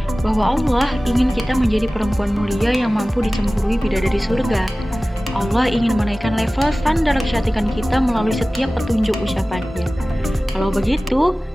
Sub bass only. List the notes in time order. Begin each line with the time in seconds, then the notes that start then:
0.09 B1
0.91 B1
1.15 G1
2.02 B1
2.36 D1
2.50 G1
3.09 F1
3.96 A1
4.78 A1
5.02 F1
5.89 A1
6.24 A1
6.38 C2
6.72 F1
6.96 A1
7.83 D2
8.65 D2
8.89 A1
9.76 D2
10.10 E1
10.24 A1
10.83 E1